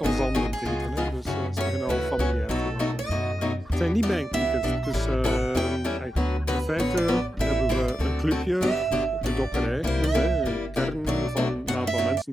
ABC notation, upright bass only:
X:1
M:4/4
L:1/8
Q:"Swing" 1/4=196
K:D
V:1 name="Upright bass" clef=bass
^G,,,4 C,,4 | F,,4 D,,2 C,,2 | B,,,4 F,,4 | E,,4 C,,2 B,,,2 |
A,,,4 E,,4 | D,,4 A,,,4 | A,,,4 D,,4 | [K:G] G,,,2 G,,,2 A,,,2 B,,,2 |
C,,4 G,,,4 | B,,,4 F,,4 |]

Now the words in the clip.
ons handen te eten. Hè? Dus uh, ze beginnen al familiair te worden. Uh, het zijn niet mijn kiekens. Dus ehm, in feite hebben we een clubje, de dokkerij noemen we. Een kern van een aantal mensen